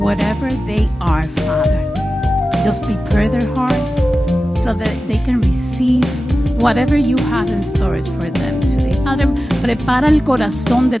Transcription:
Already playing: fingered electric bass G1, nylon-string guitar G2 F3 A#3 D4 A#4, soft synth lead A#5
0.19 fingered electric bass D2, nylon-string guitar A#3, snare, clap, closed hi-hat
0.49 fingered electric bass A#1, nylon-string guitar D4, snare, closed hi-hat
0.77 fingered electric bass C2, nylon-string guitar C3, kick, closed hi-hat
1.06 nylon-string guitar D#4, kick, closed hi-hat
1.23 closed hi-hat
1.36 fingered electric bass G1, nylon-string guitar A#4, soft synth lead D#5, snare, clap, closed hi-hat
1.64 fingered electric bass F1, nylon-string guitar D#4, kick, closed hi-hat
1.94 fingered electric bass G1, nylon-string guitar G3, soft synth lead G5, closed hi-hat
2.23 fingered electric bass G1, nylon-string guitar A#4, kick, closed hi-hat
2.40 soft synth lead F5
2.52 fingered electric bass C2, nylon-string guitar A#3, snare, clap, closed hi-hat
2.81 fingered electric bass A#1, nylon-string guitar D#4, soft synth lead D#5, snare, closed hi-hat
3.10 fingered electric bass D2, nylon-string guitar D3, soft synth lead C5, kick, closed hi-hat
3.40 nylon-string guitar D4, closed hi-hat
3.55 closed hi-hat
3.68 fingered electric bass A1, nylon-string guitar A4, soft synth lead D5, snare, clap, closed hi-hat
3.86 closed hi-hat
3.97 fingered electric bass F1, nylon-string guitar D4, soft synth lead C5, kick, clap, closed hi-hat
4.14 kick
4.27 fingered electric bass F2, nylon-string guitar F3, closed hi-hat
4.43 fingered electric bass F2
4.55 fingered electric bass A2, nylon-string guitar A4, kick, closed hi-hat
4.72 fingered electric bass F2
4.84 fingered electric bass D2, nylon-string guitar C4, snare, clap, closed hi-hat
5.13 fingered electric bass A#1, nylon-string guitar F4, kick, open hi-hat
5.42 fingered electric bass C2, nylon-string guitar C3, soft synth lead C4, kick, closed hi-hat
5.71 nylon-string guitar A#3, closed hi-hat
5.88 fingered electric bass D2, closed hi-hat
5.95 soft synth lead D4
6.01 nylon-string guitar D#3, soft synth lead C4, snare, closed hi-hat
6.14 soft synth lead A#3
6.24 soft synth lead C4
6.29 fingered electric bass C2, nylon-string guitar D4, soft synth lead D4, kick, closed hi-hat
6.46 kick, closed hi-hat
6.58 fingered electric bass G1, nylon-string guitar D#3, soft synth lead D4, closed hi-hat
6.88 fingered electric bass A1, nylon-string guitar A#3, kick, closed hi-hat
7.03 soft synth lead D#4, closed hi-hat
7.17 fingered electric bass A#1, nylon-string guitar D#3, snare, closed hi-hat
7.33 soft synth lead F4, closed hi-hat
7.46 fingered electric bass A#1, nylon-string guitar A#3, snare, closed hi-hat
7.62 soft synth lead G4, closed hi-hat
7.74 fingered electric bass C2, nylon-string guitar C3, kick, closed hi-hat
8.04 nylon-string guitar A#3, soft synth lead E4, closed hi-hat
8.21 closed hi-hat
8.33 fingered electric bass G1, nylon-string guitar G3, soft synth lead D4, snare, closed hi-hat
8.62 fingered electric bass A#1, soft synth lead C4, nylon-string guitar E4, kick, closed hi-hat
8.78 kick, closed hi-hat
8.91 fingered electric bass G1, nylon-string guitar G3, soft synth lead D4, kick, closed hi-hat
9.20 fingered electric bass C2, nylon-string guitar A#3, kick, closed hi-hat
9.36 closed hi-hat
9.50 fingered electric bass A#1, nylon-string guitar G3, soft synth lead C4, snare, closed hi-hat
9.65 closed hi-hat
9.79 fingered electric bass A1, nylon-string guitar A#3, snare, closed hi-hat
9.94 closed hi-hat
10.07 fingered electric bass A1, nylon-string guitar A3, kick, closed hi-hat
10.37 soft synth lead D#4, nylon-string guitar A4, closed hi-hat
10.52 fingered electric bass D2, closed hi-hat
10.65 soft synth lead D#4, nylon-string guitar G4, snare, closed hi-hat

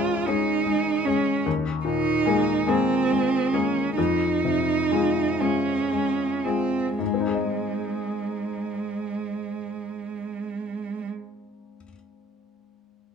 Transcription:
Already playing: upright piano C#2 G#2 G#3 C#4 G#4, cello F4
0.26 upright piano G#3 C#4 G#4, cello D#4
0.66 upright piano G#3
1.05 upright piano G#3 C#4 G#4, cello C#4
1.46 upright piano D#2
1.85 upright piano A#2, cello D#4
2.26 upright piano G#3 A#3 G#4
2.67 upright piano G#3 A#3 G#4, cello C4
3.11 upright piano G#3
3.53 upright piano G#3 A#3 G#4, cello C#4
3.97 upright piano F2, cello D#4
4.45 upright piano C3
4.91 upright piano G#3 F4 G#4
5.40 upright piano G#3 F4 G#4, cello C#4
5.91 upright piano G#3
6.45 upright piano G#3 F4 G#4, cello C4
6.99 upright piano G#2, cello G#3
7.06 upright piano G#3
7.14 upright piano C4
7.20 upright piano D#4
7.27 upright piano G#4
7.34 upright piano D#5

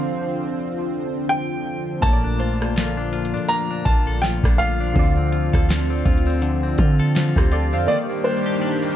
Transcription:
Already playing: synth keys D3 D4 F4 C5, analog synth pad D3 F3 C4 F4, grand piano F5
1.29 grand piano G5
2.01 808-style bass A#1, synth keys A#2 A3 A#3, analog synth pad A#2 D3, clean electric guitar A#3, grand piano A5, kick, closed hi-hat
2.06 synth keys C#5
2.13 synth keys D5
2.24 clean electric guitar D4
2.39 clean electric guitar F4, synth pluck C5, closed hi-hat
2.62 cross-stick
2.76 clean electric guitar F4, snare, closed hi-hat
2.97 clean electric guitar D4
3.13 clean electric guitar F4, closed hi-hat
3.25 closed hi-hat
3.34 808-style bass A#2, clean electric guitar D4, closed hi-hat
3.49 clean electric guitar A#3, grand piano A#5, closed hi-hat
3.71 clean electric guitar D4
3.85 808-style bass A#1, clean electric guitar F4, grand piano A5, kick, closed hi-hat
4.07 clean electric guitar A4
4.22 clean electric guitar F4, grand piano G5, snare, closed hi-hat
4.44 808-style bass A#1, clean electric guitar D4, kick, cross-stick
4.58 clean electric guitar F4, grand piano F5, closed hi-hat
4.80 clean electric guitar D4
4.94 808-style bass D2, synth keys D3 C4 F4, clean electric guitar D3, analog synth pad C4, kick, closed hi-hat
4.99 synth keys D5
5.17 clean electric guitar C4
5.32 clean electric guitar F4, closed hi-hat
5.53 808-style bass D2, clean electric guitar A4, kick, cross-stick
5.69 clean electric guitar F4, snare, closed hi-hat
5.90 clean electric guitar C4
6.05 808-style bass D2, clean electric guitar F4, kick, closed hi-hat
6.18 closed hi-hat
6.27 clean electric guitar C4, closed hi-hat
6.42 clean electric guitar D3, closed hi-hat
6.63 clean electric guitar C4
6.78 808-style bass D3, clean electric guitar F4, kick, closed hi-hat
7.00 clean electric guitar A4
7.15 clean electric guitar F4, snare, closed hi-hat
7.36 808-style bass D2, clean electric guitar C4, synth keys G4 C5, kick, cross-stick
7.52 clean electric guitar F4, synth keys A4 D5, closed hi-hat
7.73 808-style bass F2, clean electric guitar C4, synth keys C5 F5
7.86 synth keys D#3 A#3 G4, clean electric guitar D#3, analog synth pad D#3 G3 A#3 D4 G4, grand piano D5
7.92 synth keys D5
8.09 clean electric guitar A#3
8.24 clean electric guitar D4, grand piano C5
8.46 clean electric guitar G4
8.61 clean electric guitar D4
8.83 clean electric guitar A#3

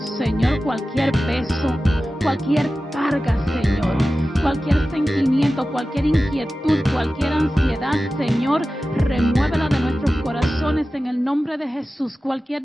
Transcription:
Already playing: analog polysynth G#3 C4 D#4 G4 A#4, string machine G#3 G5 A#5 C6
0.05 analog polysynth G#3 C4 D#4 G4 A#4, closed hi-hat
0.26 kick, closed hi-hat, high conga
0.42 slap bass G#2, kick, closed hi-hat, high conga
0.61 closed hi-hat, high conga
0.78 closed hi-hat
0.97 slap bass G#2, closed hi-hat, high conga
1.14 slap bass D#2, snare, closed hi-hat, high conga
1.33 closed hi-hat, high conga
1.49 slap bass D#2, analog polysynth G#3 C4 D#4 G4 A#4, closed hi-hat
1.68 closed hi-hat, high conga
1.84 slap bass D#2, analog polysynth G3 D4 D#4 F4 A#4, string machine G4 F5 D6 D#6, kick, closed hi-hat, high conga
2.04 closed hi-hat, high conga
2.21 slap bass G2, closed hi-hat
2.39 closed hi-hat, high conga
2.57 snare, closed hi-hat, high conga
2.76 closed hi-hat, high conga
2.92 analog polysynth G3 D4 D#4 F4 C5, closed hi-hat
3.11 closed hi-hat, high conga
3.28 kick, closed hi-hat, high conga
3.47 slap bass D#2, closed hi-hat, high conga
3.64 slap bass G2, kick, closed hi-hat
3.82 slap bass A#1, closed hi-hat, high conga
3.99 slap bass D#2, snare, closed hi-hat, high conga
4.19 closed hi-hat, high conga
4.35 slap bass D#2, analog polysynth G3 D4 D#4 F4 A#4, kick, closed hi-hat
4.54 closed hi-hat, high conga
4.70 slap bass D#2, analog polysynth G3 C4 D4 D#4 A#4, string machine A#4 C6, kick, closed hi-hat, high conga
4.90 closed hi-hat, high conga
5.07 slap bass G2, closed hi-hat
5.26 closed hi-hat, high conga
5.43 snare, closed hi-hat, high conga
5.61 closed hi-hat, high conga
5.77 analog polysynth G3 C4 D4 D#4 A#4, closed hi-hat
5.97 kick, closed hi-hat, high conga
6.14 slap bass G2, kick, closed hi-hat, high conga
6.33 closed hi-hat, high conga
6.50 closed hi-hat
6.68 slap bass G2, closed hi-hat, high conga
6.85 slap bass D#2, snare, closed hi-hat, high conga
7.04 closed hi-hat, high conga
7.20 slap bass D#2, analog polysynth G#3 C4 D4 G4 A#4, string machine G#3 G5, closed hi-hat
7.40 closed hi-hat, high conga
7.55 slap bass D#2, analog polysynth G#3 C4 D4 G4 A#4, kick, closed hi-hat, high conga
7.76 closed hi-hat, high conga
7.93 slap bass G2, closed hi-hat
8.11 closed hi-hat, high conga
8.28 snare, closed hi-hat, high conga
8.47 closed hi-hat, high conga
8.63 analog polysynth G#3 C4 D4 G4 C5, closed hi-hat
8.83 closed hi-hat, high conga
9.00 kick, closed hi-hat, high conga
9.18 slap bass D#2, closed hi-hat, high conga
9.35 slap bass G2, kick, closed hi-hat
9.54 slap bass D#2, closed hi-hat, high conga
9.71 slap bass D#2, snare, closed hi-hat, high conga
9.90 closed hi-hat, high conga
10.06 slap bass D#2, analog polysynth G#3 C4 D4 G4 A#4, kick, closed hi-hat
10.26 closed hi-hat, high conga
10.40 slap bass D#2, analog polysynth G3 D4 D#4 F4, snare, clap, floor tom
10.45 analog polysynth A#4

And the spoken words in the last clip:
Señor, cualquier peso cualquier carga, Señor, cualquier sentimiento, cualquier inquietud, cualquier ansiedad, Señor, remuévela de nuestros corazones en el nombre de Jesús, cualquier